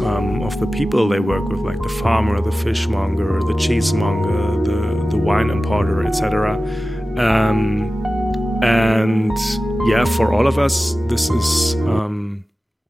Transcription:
<<
  \new Staff \with { instrumentName = "Synth bell" } { \time 4/4 \key ges \major \tempo 4 = 120 ges''2~ ges''8 bes''4 c'''8 | bes''2~ bes''8 c'''8 r4 | bes''2~ bes''8 des'''4. | ges''2~ ges''8 aes''8 r4 |
ges''2~ ges''8 bes''4 c'''8 | bes''2~ bes''8 c'''8 r4 | }
  \new Staff \with { instrumentName = "Ambient pad" } { \time 4/4 \key ges \major << { aes'1 | <ees ees' bes'>1~ | <ees ees' bes'>1 | ges'1 |
aes'1 | <ees ees' bes'>1 | } \\ { <aes bes>1 | <f' ges'>1~ | <f' ges'>1 | <aes bes>1~ |
<aes bes>1 | <f' ges'>1 | } >> }
  \new Staff \with { instrumentName = "808-style bass" } { \clef bass \time 4/4 \key ges \major bes,,8 ges,,4~ ges,,16 r8. ges,,4 ges,,8 | ees,2~ ees,8 ees,4 ges,8~ | ges,8 ees,2 ees,4 ees,8 | ges,,2~ ges,,8 ges,,4. |
bes,,8 ges,,4~ ges,,16 r8. ges,,4 ges,,8 | ees,2~ ees,8 ees,4 ges,8 | }
>>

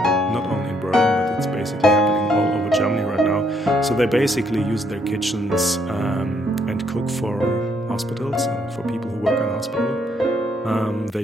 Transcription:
<<
  \new Staff \with { instrumentName = "Upright piano" } { \time 4/4 \key f \phrygian \tempo 4 = 65 << { aes''4 ges''4 aes''8 f''8 ees''8 ees''8 | f''2 des''4. r8 | \key bes \minor c''4 f''4 ees''8 des''8 c''8. r16 | } \\ { des''4 <bes' des''>4 <c'' ees''>2 | <aes' des''>2 a'2 | f'4 des''4 c''8 bes'8 f'8. r16 | } >> }
  \new Staff \with { instrumentName = "Upright piano" } { \clef bass \time 4/4 \key f \phrygian ges,8 des8 bes8 des8 aes,8 ees8 c'8 ees8 | des,8 aes,8 des8 aes,8 f,8 c8 a8 c8 | \key bes \minor bes,8 bes8 des'8 bes8 des'8 bes8 des'8 bes8 | }
>>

